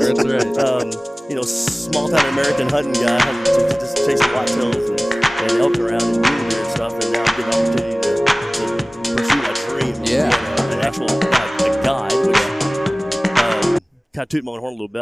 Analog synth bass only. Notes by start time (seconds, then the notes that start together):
1.68 A#1
2.44 F1
3.46 G#1
4.10 F1
4.47 F1
4.73 F1
5.62 F1
5.74 A#1
6.50 F1
7.52 G#1
8.17 F1
8.54 F1
8.79 F1
9.69 F1
9.81 D#2
10.57 D#1
11.59 C#2
12.23 D#1
12.61 D#1
12.86 A#1